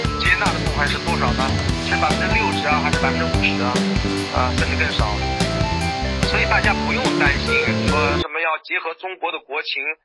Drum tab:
CC |----------------|x---------------|----------------|----------------|
HH |x-x-x-x-x-x-----|----x---x---x---|x---x---x---x---|x---x---x---x---|
SD |----oo-------o--|----o-------o---|----o--o----o--o|----oo------o---|
T2 |--------------o-|----------------|----------------|----------------|
FT |---------------o|----------------|----------------|----------------|
BD |o-o---o-----o---|o-----o-----o---|o-----o-----o---|o-----o-----o---|

CC |----------------|
HH |x---x---x---x---|
SD |----oo------o---|
T2 |----------------|
FT |----------------|
BD |o-----o-----o---|